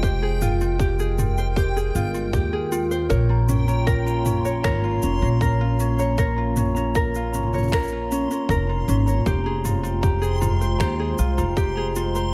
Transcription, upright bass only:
0, 0, Header, 1, 2, 480
1, 0, Start_track
1, 0, Tempo, 769231
1, 21, Time_signature, 4, 2, 24, 8
1, 7694, End_track
2, 0, Start_track
2, 0, Title_t, "Upright bass"
2, 0, Program_c, 0, 32
2, 0, Note_on_c, 0, 29, 82
2, 1213, Note_off_c, 0, 29, 0
2, 1216, Note_on_c, 0, 31, 79
2, 1416, Note_off_c, 0, 31, 0
2, 1457, Note_on_c, 0, 39, 66
2, 1905, Note_off_c, 0, 39, 0
2, 1936, Note_on_c, 0, 34, 85
2, 2864, Note_off_c, 0, 34, 0
2, 2898, Note_on_c, 0, 32, 70
2, 3097, Note_off_c, 0, 32, 0
2, 3138, Note_on_c, 0, 29, 72
2, 3258, Note_on_c, 0, 34, 90
2, 3267, Note_off_c, 0, 29, 0
2, 5145, Note_off_c, 0, 34, 0
2, 5297, Note_on_c, 0, 29, 82
2, 5496, Note_off_c, 0, 29, 0
2, 5541, Note_on_c, 0, 32, 86
2, 5738, Note_off_c, 0, 32, 0
2, 5779, Note_on_c, 0, 29, 89
2, 6706, Note_off_c, 0, 29, 0
2, 6737, Note_on_c, 0, 39, 74
2, 6936, Note_off_c, 0, 39, 0
2, 6981, Note_on_c, 0, 36, 76
2, 7102, Note_on_c, 0, 29, 92
2, 7111, Note_off_c, 0, 36, 0
2, 7694, Note_off_c, 0, 29, 0
2, 7694, End_track
0, 0, End_of_file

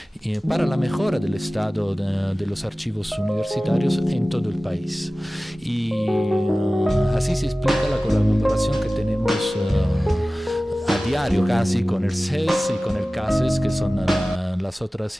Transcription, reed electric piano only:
0, 0, Header, 1, 2, 480
1, 0, Start_track
1, 0, Tempo, 800000
1, 293, Time_signature, 4, 2, 24, 8
1, 8613, End_track
2, 0, Start_track
2, 0, Title_t, "Reed electric piano"
2, 0, Program_c, 0, 4
2, 261, Note_on_c, 0, 51, 66
2, 284, Note_on_c, 0, 56, 59
2, 307, Note_on_c, 0, 60, 59
2, 328, Note_on_c, 0, 65, 69
2, 413, Control_c, 0, 64, 127
2, 1870, Note_on_c, 0, 75, 61
2, 1968, Note_off_c, 0, 75, 0
2, 1974, Note_on_c, 0, 72, 58
2, 2103, Note_off_c, 0, 72, 0
2, 2104, Note_on_c, 0, 68, 64
2, 2173, Note_off_c, 0, 51, 0
2, 2183, Note_on_c, 0, 51, 64
2, 2185, Note_off_c, 0, 56, 0
2, 2196, Note_off_c, 0, 60, 0
2, 2206, Note_on_c, 0, 54, 62
2, 2207, Note_off_c, 0, 65, 0
2, 2221, Control_c, 0, 64, 0
2, 2229, Note_on_c, 0, 60, 61
2, 2252, Note_on_c, 0, 65, 64
2, 2334, Note_off_c, 0, 68, 0
2, 2341, Control_c, 0, 64, 127
2, 3409, Note_off_c, 0, 65, 0
2, 3547, Note_on_c, 0, 72, 53
2, 3614, Note_off_c, 0, 51, 0
2, 3626, Note_off_c, 0, 54, 0
2, 3637, Note_off_c, 0, 60, 0
2, 3647, Note_off_c, 0, 72, 0
2, 3647, Note_on_c, 0, 66, 85
2, 3652, Note_on_c, 0, 68, 64
2, 3780, Note_off_c, 0, 66, 0
2, 3782, Note_off_c, 0, 68, 0
2, 3787, Note_on_c, 0, 66, 61
2, 3887, Note_off_c, 0, 66, 0
2, 3895, Note_on_c, 0, 63, 72
2, 4023, Note_off_c, 0, 63, 0
2, 4038, Note_on_c, 0, 66, 59
2, 4119, Note_on_c, 0, 75, 94
2, 4141, Control_c, 0, 64, 0
2, 4257, Control_c, 0, 64, 127
2, 4262, Note_off_c, 0, 66, 0
2, 4593, Note_on_c, 0, 72, 82
2, 4621, Note_off_c, 0, 75, 0
2, 4847, Note_on_c, 0, 56, 59
2, 4849, Note_on_c, 0, 60, 50
2, 4855, Note_on_c, 0, 63, 59
2, 5062, Note_off_c, 0, 72, 0
2, 5070, Note_on_c, 0, 72, 90
2, 5181, Note_off_c, 0, 56, 0
2, 5182, Note_off_c, 0, 60, 0
2, 5185, Note_off_c, 0, 63, 0
2, 5553, Note_on_c, 0, 70, 83
2, 5576, Note_off_c, 0, 72, 0
2, 6040, Note_on_c, 0, 68, 77
2, 6058, Note_off_c, 0, 70, 0
2, 6060, Control_c, 0, 64, 0
2, 6151, Note_off_c, 0, 68, 0
2, 6166, Control_c, 0, 64, 127
2, 6284, Note_on_c, 0, 70, 84
2, 6744, Note_off_c, 0, 70, 0
2, 6771, Note_on_c, 0, 54, 59
2, 6773, Note_on_c, 0, 60, 51
2, 6778, Note_on_c, 0, 65, 62
2, 7484, Note_on_c, 0, 72, 100
2, 7948, Note_off_c, 0, 54, 0
2, 7949, Note_off_c, 0, 60, 0
2, 7951, Note_off_c, 0, 65, 0
2, 7968, Note_on_c, 0, 75, 101
2, 7972, Note_on_c, 0, 56, 50
2, 7975, Note_on_c, 0, 60, 46
2, 7980, Note_on_c, 0, 63, 59
2, 7981, Control_c, 0, 64, 0
2, 7983, Note_off_c, 0, 72, 0
2, 8071, Control_c, 0, 64, 127
2, 8304, Note_off_c, 0, 56, 0
2, 8306, Note_off_c, 0, 60, 0
2, 8308, Note_off_c, 0, 63, 0
2, 8439, Note_off_c, 0, 75, 0
2, 8446, Note_on_c, 0, 75, 86
2, 8613, Note_off_c, 0, 75, 0
2, 8613, End_track
0, 0, End_of_file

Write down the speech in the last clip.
eh, para la mejora del estado de, los archivos universitarios en todo el país. Y uh, así se explica la conmemoración que tenemos a diario casi con el CES y con el CASES, que son la, las otras